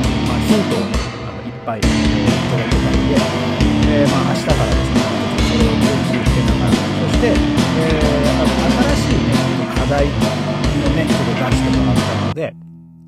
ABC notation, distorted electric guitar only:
X:1
M:4/4
L:1/8
Q:1/4=136
K:Clyd
V:1 name="Distorted electric guitar" clef=bass
[D,,A,,D,]2 [G,,D,G,] z4 z | [D,,A,,D,]2 [=F,,C,=F,] z [C,G,C]2 [G,,D,G,]2 | [D,,A,,D,]2 [=F,,C,=F,] z [C,G,C]2 [G,,D,G,]2 | [D,,A,,D,]2 [=F,,C,=F,] z [C,G,C]2 [G,,D,G,]2 |
[D,,A,,D,]2 [=F,,C,=F,] z [C,G,C]2 [C,G,C]2 | [D,,A,,D,]2 [=F,,C,=F,] z [C,G,C]2 [G,,D,G,]2 | [D,,A,,D,]2 [=F,,C,=F,] z [C,G,C]2 [G,,D,G,]2 |]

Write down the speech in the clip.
まあ、ヒントをねあのいっぱい、えー、いただけたんで、え、まあ、明日からですねまたちょっとそれをこう気をつけながら。そして、え新しいねちょっと課題もねちょっと出してもらったので。